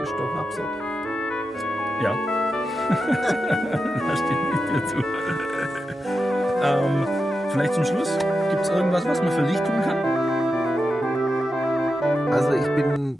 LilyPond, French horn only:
\new Staff \with { instrumentName = "French horn" } { \time 2/4 \key a \major \tempo 4 = 121 e'8 e'8 d'4 | cis'4 b4 | a4 b4 | b8 a8 a4 |
b8 cis'8 d'8 e'8 | cis'4. r8 | \key g \major g4 fis4 | g4 g4 |
e4 dis4 | e4 e4 | c4 b,4 | c4 c4 |
d4 d4 | }